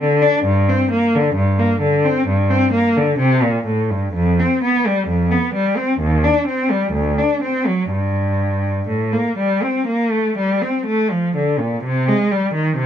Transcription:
0.00 D3
0.22 D4
0.45 G2
0.69 C4
0.92 A#3
1.15 D3
1.35 G2
1.59 A#3
1.81 D3
2.05 C4
2.28 G2
2.50 C4
2.73 A#3
2.96 D3
3.19 C3
3.43 A#2
3.66 A2
3.90 G2
4.14 F2
4.39 C4
4.64 B3
4.87 G3
5.08 F2
5.32 B3
5.55 G3
5.77 C4
6.00 D#2
6.24 D4
6.47 C4
6.70 G3
6.92 D2
7.19 D4
7.43 C4
7.67 F#3
7.91 G2
8.88 A2
9.13 A#3
9.38 G3
9.63 C4
9.87 A#3
10.12 A3
10.38 G3
10.62 C4
10.87 A3
11.11 F3
11.36 D3
11.60 A#2
11.84 C3
12.08 G#3
12.31 G3
12.55 D#3
12.77 C3

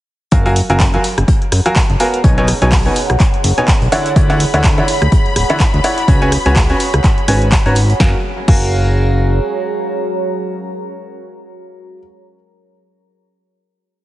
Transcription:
0.31 F#1 F#3 F#4 G#4 A#4 F5 G#5, kick, closed hi-hat
0.45 F#3 F#4 A#4 F5 F#5 G#5, closed hi-hat
0.50 C#5
0.56 closed hi-hat, open hi-hat
0.70 F#1 F#3 F#4 A#4 F5 G#5, closed hi-hat
0.79 kick, snare, clap, closed hi-hat
0.94 F#3 F#4 A#4 F5 G#5, closed hi-hat
1.00 A#5
1.04 closed hi-hat, open hi-hat
1.18 F#1, cross-stick, closed hi-hat
1.28 kick, closed hi-hat
1.42 closed hi-hat
1.52 F#2, cross-stick, closed hi-hat, open hi-hat
1.66 F#3 F#4 A#4 F5 G#5, closed hi-hat
1.76 kick, snare, clap, closed hi-hat
1.90 F#1, closed hi-hat
2.00 B3 F#4 A#4 F5 G#5, closed hi-hat, open hi-hat
2.14 closed hi-hat
2.24 B1 B2 D#4 B4 C#5 G#5, kick, closed hi-hat
2.38 B2 D#4 B4 C#5 G#5, closed hi-hat
2.47 cross-stick, closed hi-hat, open hi-hat
2.62 B1 B2 D#4 B4 C#5 G#5, closed hi-hat
2.72 kick, snare, clap, closed hi-hat, open hi-hat
2.86 B2 D#4 B4 C#5 G#5, closed hi-hat
2.96 closed hi-hat, open hi-hat
3.10 B1, cross-stick, closed hi-hat
3.20 kick, clap, closed hi-hat
3.34 closed hi-hat
3.44 F#1, closed hi-hat, open hi-hat
3.58 B2 D#4 B4 C#5 G#5, closed hi-hat
3.68 kick, snare, clap, closed hi-hat
3.82 B1, closed hi-hat
3.92 D3 E4 C#5 D5 F#5, closed hi-hat, open hi-hat
4.06 closed hi-hat
4.16 D2 D3 E4 C#5 D5 F#5 B5, kick, closed hi-hat
4.24 B5
4.30 D3 E4 C#5 D5 F#5, closed hi-hat
4.40 closed hi-hat, open hi-hat
4.54 D2 D3 E4 C#5 D5 F#5, closed hi-hat
4.64 kick, snare, clap, closed hi-hat
4.78 D3 E4 C#5 D5 F#5, closed hi-hat
4.88 closed hi-hat, open hi-hat
5.02 D2, cross-stick, closed hi-hat
5.12 kick, closed hi-hat
5.26 closed hi-hat
5.36 D1, cross-stick, closed hi-hat, open hi-hat
5.50 D3 E4 C#5 D5 F#5, closed hi-hat
5.60 kick, snare, clap, closed hi-hat
5.74 D2, closed hi-hat
5.84 E4 C#5 D5 F#5, closed hi-hat, open hi-hat
5.98 closed hi-hat
6.08 C#2 C#4 F#4 B4 C#5 G#5, kick, closed hi-hat
6.22 C#4 F#4 B4 C#5 G#5, closed hi-hat
6.32 cross-stick, closed hi-hat, open hi-hat
6.46 C#2 C#4 F#4 B4 C#5 G#5, closed hi-hat
6.56 kick, snare, clap, closed hi-hat, open hi-hat
6.70 C#4 F#4 B4 C#5 G#5, closed hi-hat
6.80 closed hi-hat, open hi-hat
6.94 C#2, cross-stick, closed hi-hat
7.04 kick, clap, closed hi-hat
7.18 closed hi-hat
7.28 G#1 C#4 F#4 B4 C#5 G#5, closed hi-hat, open hi-hat
7.42 closed hi-hat
7.52 kick, snare, clap, closed hi-hat
7.65 G#1 C#4 F#4 B4 C#5 A#5, closed hi-hat
7.75 closed hi-hat, open hi-hat
7.90 closed hi-hat
8.00 F#1 F#4 G#4 A#4 F5 G#5, kick, snare
8.08 C#5
8.16 F#4
8.22 A#5
8.48 F#1 F#4 A#4 F5 G#5, kick, crash

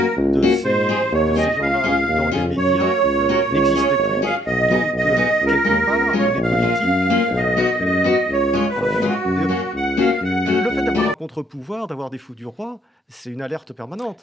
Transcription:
Already playing: A#4
0.17 C#2
0.43 A#3 C#4 F#4
0.64 G#2 C5
0.89 C4 D#4 G#4
1.12 D#2 C#5
1.36 C4 D#4 G#4 D#5
1.60 C#2 F5
1.84 C#2 C#4 F4 G#4
2.07 D#2
2.31 F2 C#4 F4 G#4
2.55 F#2 C#5
2.80 C#4 F#4 A#4
3.03 C#2
3.29 C#4 F#4 A#4
3.51 C#2 C#5
3.76 C#4 F4 G#4
3.98 G#1
4.22 C#4 F4 G#4 F5
4.46 B1 D#5
4.71 B3 D#4 G#4
4.93 B1 D#5
5.17 B3 D#4 G#4
5.41 C#2
5.46 A#4
5.64 D#2 G#3 C#4 F4
5.88 C#2
6.13 B1 G#3 C#4 F4
6.18 C#5
6.36 A#1
6.43 F5
6.62 A#3 C#4 F4
6.83 F#2
7.10 A#3 C#4 F4
7.30 B1
7.37 D#5
7.57 B3 D#4 F#4
7.79 F#2
7.85 D#5
8.04 B3 D#4 F#4
8.11 D#5
8.28 C#2
8.32 C#5
8.53 G#3 C#4 F4
8.69 B4
8.77 G#1
8.81 B4
9.02 G#3 C#4 F4
9.08 F#4
9.25 F#2
9.49 A#3 C#4 F#4
9.72 C#2 F#5
9.97 A#3 C#4 F#4 F5
10.21 F#2 F#5
10.46 A3 C#4 F#4
10.70 C#2
10.95 A3 C#4 F#4 D5

